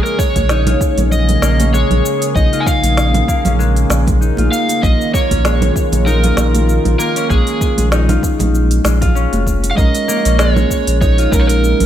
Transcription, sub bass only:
0, 0, Header, 1, 2, 480
1, 0, Start_track
1, 0, Key_signature, -5, "minor"
1, 0, Tempo, 618557
1, 1827, Time_signature, 4, 2, 24, 8
1, 9200, End_track
2, 0, Start_track
2, 0, Title_t, "Sub bass"
2, 0, Program_c, 0, 38
2, 280, Note_on_c, 0, 34, 87
2, 587, Note_off_c, 0, 34, 0
2, 758, Note_on_c, 0, 34, 93
2, 1067, Note_off_c, 0, 34, 0
2, 1104, Note_on_c, 0, 34, 81
2, 1429, Note_off_c, 0, 34, 0
2, 1479, Note_on_c, 0, 34, 94
2, 1562, Note_off_c, 0, 34, 0
2, 1827, Note_on_c, 0, 34, 95
2, 1929, Note_off_c, 0, 34, 0
2, 2199, Note_on_c, 0, 34, 86
2, 2507, Note_off_c, 0, 34, 0
2, 2682, Note_on_c, 0, 34, 93
2, 2988, Note_off_c, 0, 34, 0
2, 3028, Note_on_c, 0, 34, 78
2, 3351, Note_off_c, 0, 34, 0
2, 3401, Note_on_c, 0, 34, 95
2, 3483, Note_off_c, 0, 34, 0
2, 3749, Note_on_c, 0, 34, 85
2, 3850, Note_off_c, 0, 34, 0
2, 4122, Note_on_c, 0, 34, 97
2, 4429, Note_off_c, 0, 34, 0
2, 4599, Note_on_c, 0, 34, 100
2, 4907, Note_off_c, 0, 34, 0
2, 4945, Note_on_c, 0, 34, 78
2, 5270, Note_off_c, 0, 34, 0
2, 5319, Note_on_c, 0, 34, 92
2, 5402, Note_off_c, 0, 34, 0
2, 5666, Note_on_c, 0, 34, 86
2, 5769, Note_off_c, 0, 34, 0
2, 6040, Note_on_c, 0, 34, 98
2, 6348, Note_off_c, 0, 34, 0
2, 6521, Note_on_c, 0, 34, 90
2, 6828, Note_off_c, 0, 34, 0
2, 6868, Note_on_c, 0, 34, 76
2, 7191, Note_off_c, 0, 34, 0
2, 7240, Note_on_c, 0, 29, 93
2, 7547, Note_off_c, 0, 29, 0
2, 7587, Note_on_c, 0, 34, 92
2, 7689, Note_off_c, 0, 34, 0
2, 7959, Note_on_c, 0, 34, 92
2, 8267, Note_off_c, 0, 34, 0
2, 8439, Note_on_c, 0, 34, 100
2, 8747, Note_off_c, 0, 34, 0
2, 8786, Note_on_c, 0, 34, 78
2, 9111, Note_off_c, 0, 34, 0
2, 9160, Note_on_c, 0, 34, 96
2, 9200, Note_off_c, 0, 34, 0
2, 9200, End_track
0, 0, End_of_file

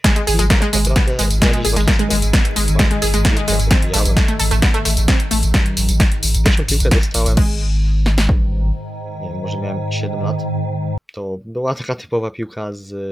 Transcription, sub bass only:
0, 0, Header, 1, 2, 480
1, 0, Start_track
1, 0, Tempo, 458015
1, 46, Time_signature, 4, 2, 24, 8
1, 11505, End_track
2, 0, Start_track
2, 0, Title_t, "Sub bass"
2, 0, Program_c, 0, 38
2, 286, Note_on_c, 0, 32, 98
2, 403, Note_off_c, 0, 32, 0
2, 409, Note_on_c, 0, 32, 84
2, 524, Note_off_c, 0, 32, 0
2, 766, Note_on_c, 0, 32, 101
2, 882, Note_off_c, 0, 32, 0
2, 888, Note_on_c, 0, 32, 82
2, 1003, Note_off_c, 0, 32, 0
2, 1246, Note_on_c, 0, 32, 104
2, 1361, Note_off_c, 0, 32, 0
2, 1368, Note_on_c, 0, 32, 83
2, 1483, Note_off_c, 0, 32, 0
2, 1724, Note_on_c, 0, 32, 99
2, 1842, Note_off_c, 0, 32, 0
2, 1848, Note_on_c, 0, 32, 83
2, 1963, Note_off_c, 0, 32, 0
2, 2206, Note_on_c, 0, 32, 102
2, 2323, Note_off_c, 0, 32, 0
2, 2329, Note_on_c, 0, 32, 81
2, 2444, Note_off_c, 0, 32, 0
2, 2686, Note_on_c, 0, 32, 98
2, 2803, Note_off_c, 0, 32, 0
2, 2809, Note_on_c, 0, 32, 85
2, 2924, Note_off_c, 0, 32, 0
2, 3166, Note_on_c, 0, 32, 100
2, 3283, Note_off_c, 0, 32, 0
2, 3289, Note_on_c, 0, 32, 82
2, 3404, Note_off_c, 0, 32, 0
2, 3646, Note_on_c, 0, 32, 96
2, 3763, Note_off_c, 0, 32, 0
2, 3769, Note_on_c, 0, 32, 84
2, 3884, Note_off_c, 0, 32, 0
2, 4126, Note_on_c, 0, 33, 103
2, 4243, Note_off_c, 0, 33, 0
2, 4249, Note_on_c, 0, 33, 83
2, 4364, Note_off_c, 0, 33, 0
2, 4607, Note_on_c, 0, 33, 101
2, 4723, Note_off_c, 0, 33, 0
2, 4730, Note_on_c, 0, 33, 86
2, 4844, Note_off_c, 0, 33, 0
2, 5086, Note_on_c, 0, 33, 103
2, 5203, Note_off_c, 0, 33, 0
2, 5210, Note_on_c, 0, 33, 81
2, 5324, Note_off_c, 0, 33, 0
2, 5568, Note_on_c, 0, 33, 98
2, 5684, Note_off_c, 0, 33, 0
2, 5690, Note_on_c, 0, 33, 81
2, 5804, Note_off_c, 0, 33, 0
2, 6047, Note_on_c, 0, 33, 98
2, 6164, Note_off_c, 0, 33, 0
2, 6170, Note_on_c, 0, 33, 83
2, 6284, Note_off_c, 0, 33, 0
2, 6526, Note_on_c, 0, 33, 101
2, 6643, Note_off_c, 0, 33, 0
2, 6650, Note_on_c, 0, 33, 87
2, 6764, Note_off_c, 0, 33, 0
2, 7005, Note_on_c, 0, 33, 101
2, 7123, Note_off_c, 0, 33, 0
2, 7129, Note_on_c, 0, 33, 81
2, 7244, Note_off_c, 0, 33, 0
2, 7487, Note_on_c, 0, 33, 102
2, 7603, Note_off_c, 0, 33, 0
2, 7610, Note_on_c, 0, 33, 83
2, 7721, Note_off_c, 0, 33, 0
2, 7727, Note_on_c, 0, 32, 98
2, 9125, Note_off_c, 0, 32, 0
2, 11505, End_track
0, 0, End_of_file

